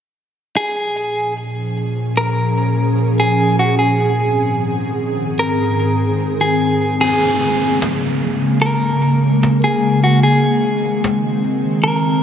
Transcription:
0.56 3.76 A#2 medium
0.56 3.76 F3 medium
0.56 3.76 C#4 medium
0.56 1.33 G#4 loud
0.56 6.97 G#4 medium
2.17 3.14 A#4 medium
3.20 3.57 G#4 medium
3.59 3.78 F#4 medium
3.79 6.98 G#2 medium
3.79 6.98 D#3 medium
3.79 6.98 C4 medium
3.79 4.55 G#4 medium
5.39 6.36 A#4 medium
6.41 6.98 G#4 medium
7.01 10.20 C#3 medium
7.01 12.22 G#3 medium
7.01 10.20 A#3 medium
7.01 7.78 G#4 loud
7.01 cajon slap soft
7.01 downlifter medium
7.22 cajon slap soft
7.41 cajon slap soft
7.61 cajon slap soft
7.82 cajon slap loud
8.22 cajon slap soft
8.42 cajon slap soft
8.62 9.59 A#4 loud
8.62 cajon slap soft
8.83 cajon slap soft
9.02 cajon slap soft
9.22 cajon slap soft
9.43 cajon slap loud
9.64 10.01 G#4 medium
9.83 cajon slap soft
10.03 10.22 F#4 medium
10.03 cajon slap soft
10.23 12.22 D#3 medium
10.23 12.22 C4 medium
10.23 11.00 G#4 medium
10.23 cajon slap soft
10.44 cajon slap soft
10.64 cajon slap soft
10.83 cajon slap soft
11.04 cajon slap loud
11.44 cajon slap soft
11.64 cajon slap soft
11.84 12.22 A#4 medium
11.84 cajon slap soft
12.05 cajon slap soft

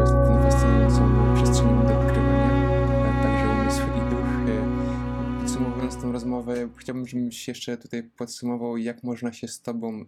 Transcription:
0.00 8.25 B1 medium
0.00 8.25 B2 medium
0.00 8.14 B3 medium
0.00 6.04 C#4 medium
0.00 8.14 C#4 medium
0.00 8.14 F#4 medium
0.00 8.13 C#5 medium
0.37 0.87 C#4 medium
0.86 1.90 B3 medium
1.88 1.96 C#4 medium
1.95 2.03 B3 medium
2.01 2.91 C#4 medium
2.91 3.95 C#4 loud
3.94 7.09 B3 medium

